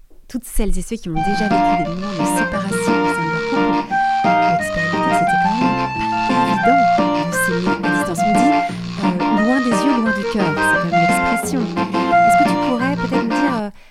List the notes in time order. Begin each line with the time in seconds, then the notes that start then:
1.16 A#1 G5, high conga, long guiro
1.34 high conga
1.51 F2 D4 F4 A#4 F5, high conga, short guiro
1.68 short guiro
1.85 D2 D5, long guiro
2.01 D5, high conga
2.19 F2 D4 F4 A#4, high conga, short guiro
2.36 C5, short guiro
2.53 A#1 D5, high conga, long guiro
2.71 A#4, high conga
2.87 F2 D4 F4 A#4, high conga, short guiro
3.04 short guiro
3.22 D2, long guiro
3.39 high conga
3.56 D2 D4 F4 A#4, high conga, short guiro
3.73 short guiro
3.90 D#2 G5, high conga, long guiro
4.24 A#1 D#4 G4 A#4 F5, high conga, short guiro
4.42 short guiro
4.59 G2 D#5, long guiro
4.76 D#5, high conga
4.93 A#1 D#4 G4 A#4, high conga, short guiro
5.10 F5, high conga, short guiro
5.27 F2 G5, high conga, long guiro
5.45 A5
5.61 C2 C4 F4 A4, high conga, short guiro
5.78 short guiro
5.95 A2, long guiro
6.12 F5, high conga
6.29 C2 C4 F4 A4 A5, high conga, short guiro
6.46 high conga, short guiro
6.56 G5
6.63 A#1 F5, high conga, high timbale, long guiro
6.97 D4 F4 A#4 D5, high conga, high timbale, short guiro
7.15 high timbale, short guiro
7.32 A#1 C5, high timbale, long guiro
7.50 A#4, high conga
7.66 D2 D4 F4 A#4, high conga, high timbale, low timbale, short guiro
7.83 D4 F4 A4 C5, high conga, high timbale, short guiro
8.00 A#1 D5, high conga, high timbale, long guiro
8.17 F5, high conga
8.35 D4 F4 A4, high conga, high timbale, short guiro
8.52 high timbale, short guiro
8.69 A#1, high timbale, long guiro
8.86 high conga
9.03 D2 D4 F4 A#4, high conga, high timbale, short guiro
9.19 D4 F4 A#4, high timbale, short guiro
9.37 D#2 D#5, high conga, high timbale, long guiro
9.71 D#4 G4 A#4 D5, high conga, high timbale, short guiro
9.89 high timbale, short guiro
10.06 D#2 C5, high timbale, long guiro
10.23 A#4, high conga
10.39 G2 D#4 G4 A#4, high conga, high timbale, short guiro
10.56 D#4 G4 A#4 C5, high timbale, short guiro
10.74 F2 D5, high conga, high timbale, long guiro
10.92 F5, high conga
11.08 C4 F4 A4, high conga, high timbale, short guiro
11.25 high timbale, short guiro
11.42 F2, high timbale, long guiro
11.60 high conga, low timbale
11.76 A2 C4 F4 A4, high conga, low timbale, short guiro
11.94 C4 F4 A4, high conga, low timbale, short guiro
12.11 A#1 F5, high timbale, long guiro
12.28 high conga
12.45 D4 F4 A#4 D5, high conga, high timbale, short guiro
12.62 high timbale, short guiro
12.79 A#1 C5, high timbale, long guiro
12.96 A#4, high conga
13.13 D2 D4 F4 A#4, high conga, high timbale, low timbale, short guiro
13.30 D4 F4 A#4 C5, high timbale, short guiro
13.48 A#1 D5, high conga, high timbale, long guiro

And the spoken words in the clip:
toutes celles et ceux qui ont déjà vécu des moments de séparation au sein de leur couple ont expérimenté que c'était quand même pas évident de s'aimer à distance. On dit euh, loin des yeux, loin du cœur. C'est quand même l'expression. Est-ce que tu pourrais peut-être nous dire euh,